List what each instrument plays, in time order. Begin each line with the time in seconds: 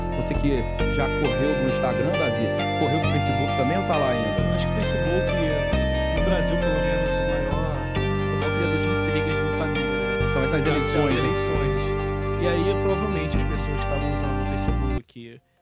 Already playing: analog synth bass F1, brass ensemble F3 C4 D#4 F4 D5 A5, clean electric guitar F3 D#4 A4
0.12 clean electric guitar D#4
0.34 analog synth bass F1, clean electric guitar A4
0.57 clean electric guitar D#4
0.79 analog synth bass G1, clean electric guitar G2, brass ensemble G3 A#3 A#4 A5, electric slide guitar A#4
1.02 clean electric guitar D4
1.24 clean electric guitar G4, electric slide guitar C5
1.47 clean electric guitar D4
1.69 clean electric guitar G4
1.91 clean electric guitar D4
2.13 clean electric guitar G4, electric slide guitar D5
2.36 clean electric guitar D4
2.58 clean electric guitar G2, electric slide guitar F5
2.81 clean electric guitar D4
3.03 analog synth bass G1, clean electric guitar G4, electric slide guitar F5
3.26 clean electric guitar D4
3.48 clean electric guitar G4
3.71 clean electric guitar D4
3.93 clean electric guitar G4, electric slide guitar D#5
4.38 analog synth bass F1, brass ensemble F3 C4 D#4 G4 A5, clean electric guitar F3
4.61 clean electric guitar D#4
4.83 clean electric guitar A4, electric slide guitar C5
5.05 clean electric guitar D#4
5.27 clean electric guitar A4, electric slide guitar D5
5.50 clean electric guitar D#4
5.72 analog synth bass C2, clean electric guitar A4, electric slide guitar D#5
5.94 clean electric guitar D#4
6.17 analog synth bass F1, clean electric guitar F3, brass ensemble F4, electric slide guitar D5
6.39 clean electric guitar D#4
6.62 clean electric guitar A4, electric slide guitar C5
6.84 clean electric guitar D#4
7.06 clean electric guitar A4
7.29 clean electric guitar D#4
7.51 analog synth bass F1, clean electric guitar A4
7.74 clean electric guitar D#4
7.96 analog synth bass G1, clean electric guitar G2, brass ensemble G3 G4, electric slide guitar G4
8.19 clean electric guitar D4
8.42 clean electric guitar G4, electric slide guitar A#4
8.64 clean electric guitar D4
8.86 clean electric guitar G4
9.09 clean electric guitar D4
9.31 clean electric guitar G4
9.53 clean electric guitar D4
9.75 clean electric guitar G2, electric slide guitar A#4
9.98 clean electric guitar D4
10.20 analog synth bass G1, clean electric guitar G4
10.43 clean electric guitar D4
10.66 clean electric guitar G4, electric slide guitar A4
10.88 clean electric guitar D4
11.10 clean electric guitar G4, electric slide guitar G4
11.33 clean electric guitar D4
11.55 analog synth bass G1, clean electric guitar G2
11.77 clean electric guitar D4
11.99 clean electric guitar G4
12.22 clean electric guitar D4
12.44 clean electric guitar G4
12.66 clean electric guitar D4
12.89 analog synth bass D2, clean electric guitar G4
13.11 clean electric guitar D4
13.33 analog synth bass G1, clean electric guitar G2
13.56 clean electric guitar D4
13.79 clean electric guitar G4
14.01 clean electric guitar D4
14.23 clean electric guitar G4
14.46 clean electric guitar D4
14.68 analog synth bass A#1, clean electric guitar G4
14.90 clean electric guitar D4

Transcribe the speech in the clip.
Você que já correu do Instagram, Davi, correu do Facebook também ou tá lá ainda? Acho que o Facebook, no Brasil, pelo menos, o maior. Foi o maior criador de intrigas em família, né? Principalmente nas Nas eleições. né? eleições. E aí, provavelmente, as pessoas que estavam usando o Facebook,